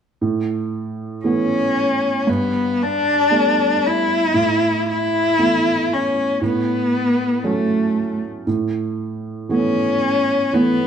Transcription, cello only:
1.25 2.30 C#4 medium
2.29 2.84 B3 medium
2.83 3.87 D4 medium
3.86 4.88 E4 medium
4.90 5.95 E4 medium
5.93 6.43 C#4 medium
6.45 7.48 B3 medium
7.46 8.22 A3 medium
9.54 10.55 C#4 medium
10.54 10.86 B3 medium

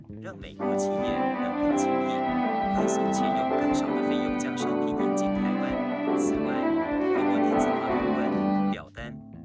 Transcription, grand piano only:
0.59 1.67 G2 soft
0.59 1.67 G3 soft
0.59 1.67 D4 soft
0.59 1.67 G4 soft
1.69 2.75 G2 soft
1.69 2.75 C4 soft
1.69 2.76 E4 soft
1.69 2.76 G4 soft
2.77 3.48 C2 soft
2.77 3.48 C4 soft
2.77 3.49 E4 soft
2.77 3.49 G4 soft
3.50 3.86 C2 soft
3.50 3.86 C4 soft
3.50 3.87 E4 soft
3.50 3.87 A4 soft
3.85 4.58 D2 soft
3.85 4.59 G3 soft
3.85 4.59 D4 soft
3.85 4.59 G4 soft
4.59 4.97 D2 soft
4.59 4.97 A3 soft
4.59 4.96 D4 soft
4.59 4.97 F#4 soft
4.96 6.04 G2 soft
4.96 6.04 G3 soft
4.96 6.05 D4 soft
4.96 6.05 G4 soft
6.06 7.12 G2 soft
6.06 7.13 A3 soft
6.06 7.13 D4 soft
6.06 7.13 F#4 soft
7.14 7.51 G2 soft
7.14 7.51 B3 soft
7.14 7.51 D4 soft
7.14 7.51 G4 soft
7.51 7.87 C2 soft
7.51 7.86 C4 soft
7.51 7.88 E4 soft
7.51 7.88 A4 soft
7.87 8.25 D2 soft
7.87 8.25 C4 soft
7.87 8.24 D4 soft
7.87 8.26 F#4 soft
8.25 8.75 G2 soft
8.25 8.75 B3 soft
8.25 8.75 D4 soft
8.25 8.75 G4 soft

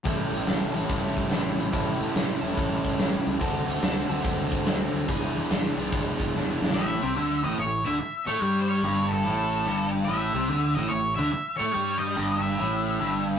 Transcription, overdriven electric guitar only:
0.04 0.75 A2 medium
0.04 0.74 E3 medium
0.04 0.74 G3 medium
0.04 0.73 C#4 medium
0.04 0.73 E4 medium
0.04 0.72 A4 medium
0.72 1.70 A2 medium
0.72 1.72 E3 medium
0.72 1.72 G3 medium
0.72 1.72 C#4 medium
0.72 1.72 E4 medium
0.72 1.74 A4 medium
1.71 2.40 A2 medium
1.71 2.41 E3 medium
1.71 2.41 G3 medium
1.71 2.41 C#4 medium
1.71 2.41 E4 medium
1.71 2.41 A4 medium
2.41 3.40 A2 medium
2.41 3.39 E3 medium
2.41 3.40 G3 medium
2.41 3.40 C#4 medium
2.41 3.40 E4 medium
2.41 3.39 A4 medium
3.40 4.08 D3 medium
3.40 4.08 A3 medium
3.40 4.08 C4 medium
3.40 4.08 F#4 medium
3.40 4.08 A4 medium
4.09 5.07 D3 medium
4.09 5.08 A3 medium
4.09 5.08 C4 medium
4.09 5.07 F#4 medium
4.09 5.07 A4 medium
5.07 5.75 E3 medium
5.07 5.76 B3 medium
5.07 5.76 D4 medium
5.07 5.76 G#4 medium
5.77 6.75 E3 soft
5.77 6.75 B3 medium
5.77 6.74 D4 medium
5.77 6.74 G#4 medium
6.75 7.02 A2 medium
7.02 7.16 C3 loud
7.17 7.43 D3 medium
7.44 7.58 A2 medium
7.59 7.81 A2 medium
7.86 7.99 D3 medium
8.00 muted overdriven electric guitar stroke medium
8.27 8.42 A3 medium
8.42 8.83 G3 medium
8.84 9.25 G2 medium
9.25 9.66 A2 loud
9.66 10.08 G2 loud
10.08 10.34 A2 loud
10.34 10.49 C3 medium
10.49 10.76 D3 medium
10.77 10.90 A2 medium
10.91 11.13 A2 medium
11.18 11.32 D3 medium
11.33 muted overdriven electric guitar stroke medium
11.60 11.74 A3 medium
11.74 12.16 G3 loud
12.16 12.58 G2 loud
12.59 13.00 A2 loud
13.00 13.38 G2 loud

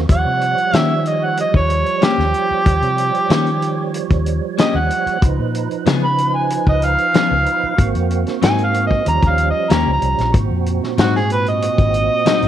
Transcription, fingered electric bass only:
0.09 0.24 D#2 medium
0.26 0.54 C3 medium
0.73 1.44 D#3 medium
1.54 1.82 D#2 medium
2.18 2.32 D#2 medium
2.51 muted fingered electric bass stroke soft
2.66 2.80 D#2 medium
2.82 3.10 C3 medium
3.30 4.00 D#3 medium
4.10 4.38 D#2 loud
4.74 4.88 D#2 medium
5.06 muted fingered electric bass stroke soft
5.22 5.36 C#2 medium
5.39 5.67 A#2 medium
5.86 6.56 C#3 medium
6.67 6.94 C#2 medium
7.31 7.45 C#2 medium
7.63 muted fingered electric bass stroke soft
7.79 7.93 G#1 medium
7.95 8.23 F2 medium
8.43 8.98 G#2 medium
9.07 9.21 D#2 medium
9.22 9.50 D#2 medium
9.71 9.85 D#2 medium
9.87 10.01 C#2 medium
10.02 10.17 C2 medium
10.19 10.33 A#1 medium
10.34 10.48 G#1 medium
10.51 10.79 F2 medium
10.98 11.68 G#2 medium
11.78 12.06 G#1 medium
12.43 12.47 G#1 medium

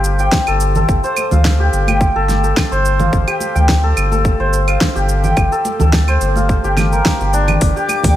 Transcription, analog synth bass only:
0.00 0.29 G1 medium
0.48 0.85 G1 loud
0.89 1.01 G1 medium
1.32 1.69 D2 loud
1.73 2.11 G1 medium
2.16 2.53 G1 medium
2.71 3.09 G1 medium
3.13 3.25 G1 medium
3.56 3.93 D2 loud
3.97 4.35 G1 medium
4.40 4.77 G1 medium
4.96 5.33 G1 loud
5.37 5.49 G1 loud
5.80 6.17 D2 loud
6.21 6.59 G1 medium
6.64 7.01 G1 medium
7.20 7.57 G1 loud
7.62 7.74 G1 loud
8.04 8.16 D2 loud

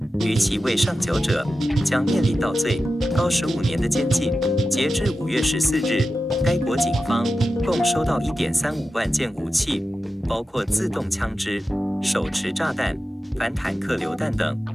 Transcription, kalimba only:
0.20 0.52 F3 medium
0.20 0.66 F4 medium
0.68 0.99 F4 medium
0.98 1.14 F3 medium
1.14 1.61 A4 medium
1.45 1.75 D3 medium
1.60 1.90 D4 medium
1.76 2.08 D3 medium
1.91 2.23 D4 medium
2.07 2.39 A#3 medium
2.07 2.37 A#4 medium
2.38 2.53 A#4 medium
2.54 3.01 A#4 medium
2.85 3.01 A#3 medium
3.01 3.48 C5 medium
3.33 3.62 F3 medium
3.48 3.78 F4 medium
3.64 3.95 F3 medium
3.79 4.11 F4 medium
3.95 4.27 C4 medium
3.95 4.25 C5 medium
4.26 4.41 C5 medium
4.42 4.74 C5 medium
4.74 4.90 C4 medium
4.89 5.37 A#4 medium
5.21 5.51 D#3 medium
5.36 5.67 D#4 medium
5.52 5.84 D#3 medium
5.68 5.99 D#4 medium
5.83 6.15 C4 medium
5.83 6.14 C5 medium
6.15 6.29 C5 medium
6.30 6.78 C5 medium
6.62 6.78 C4 medium
6.78 7.25 F5 medium
7.09 7.39 A#3 medium
7.25 7.55 A#4 medium
7.40 7.72 A#3 medium
7.56 7.87 A#4 medium
7.72 12.03 F3 medium
7.76 12.07 F4 medium
7.76 12.11 F5 medium

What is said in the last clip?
逾期未上缴者将面临到最高十五年的监禁。截至五月十四日，该国警方共收到一点三五万件武器，包括自动枪支、手持炸弹、反坦克榴弹等。